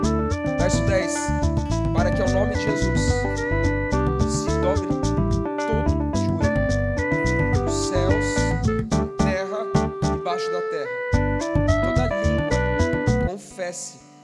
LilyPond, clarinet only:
\new Staff \with { instrumentName = "Clarinet" } { \time 4/4 \key g \major \tempo 4 = 108 a'8 d''2~ d''8 r8 d''8~ | d''8 b'4. b'4 g'4 | a'8 g'2~ g'8 r8 d''8~ | d''8 b'4 g'4 b'4 a'8 |
g'2~ g'8 a'4 b'8~ | b'8 d''8 e''8. d''8. b'4. | }